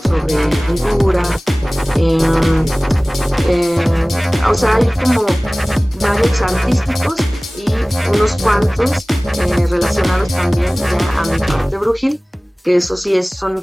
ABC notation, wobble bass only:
X:1
M:4/4
L:1/16
Q:"Swing 16ths" 1/4=126
K:C#phr
V:1 name="Wobble bass" clef=bass
F,,,2 A,,,4 E,,,3 A,,,2 z2 F,,,2 F,,, | z2 F,,,2 E,,,2 F,,,3 F,,,4 z2 F,, | C,,2 ^E,,4 B,,,3 E,,2 z2 C,,2 C,, | z2 C,,2 B,,,2 B,,,3 ^E,,2 z4 z |
C,,2 ^E,,4 B,,,3 E,,2 z2 C,,2 C,, | z2 C,,2 B,,,2 ^E,,4 C,,2 C,,3 C,, | F,,,2 z12 z2 |]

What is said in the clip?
sobre pintura. Em, o sea, hay como varios artísticos y unos cuantos eh, relacionados también ya a mi parte brujil, que eso sí es, son